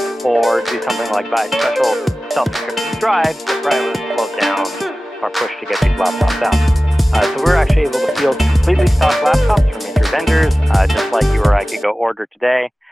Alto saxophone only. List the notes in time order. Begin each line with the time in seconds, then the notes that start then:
Already playing: G4
0.43 C5
1.52 D5
1.76 C5
3.48 G4
3.63 G4
3.71 G4
4.41 D4
4.57 D4
4.80 G4
7.22 G4
7.38 G4
7.46 G4
7.93 C5
9.02 D5
9.26 C5
10.98 G4
11.13 G4
11.21 G4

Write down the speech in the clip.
or do something like buy special self encrypting drives that probably would have slowed down our push to get these laptops out. Uh, so we're actually able to field completely stock laptops from major vendors, uh, just like you or I could go order today.